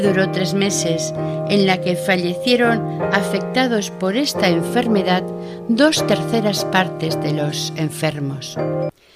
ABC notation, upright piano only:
X:1
M:4/4
L:1/16
Q:"Swing 16ths" 1/4=81
K:Eb
V:1 name="Upright piano"
[E,EFGd]2 z [E,EFGe]2 z [E,EFGe]6 z2 [E,EFGf]2 | [F,FGABe]6 z [F,FGABd]2 z [F,FGABde]4- [F,FGABde] z | [E,EFGd]2 z [E,EFGd]2 z [E,EFGd]6 z2 [E,EFGd]2 |]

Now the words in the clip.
duró tres meses, en la que fallecieron afectados por esta enfermedad dos terceras partes de los enfermos.